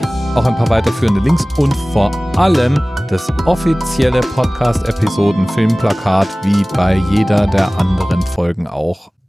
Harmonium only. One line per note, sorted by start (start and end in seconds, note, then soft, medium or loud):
0.03 5.03 E4 medium
0.03 1.69 G4 medium
0.03 1.69 C5 medium
0.03 1.69 G5 medium
1.71 5.03 B3 medium
1.71 3.37 F#4 medium
1.71 3.37 F#5 medium
3.39 5.05 G4 medium
3.39 5.05 G5 medium
5.07 8.36 E4 medium
5.07 6.73 A4 medium
5.07 6.73 C5 medium
5.07 6.73 A5 medium
6.75 8.36 G4 medium
6.75 8.36 C5 medium
6.75 8.36 G5 medium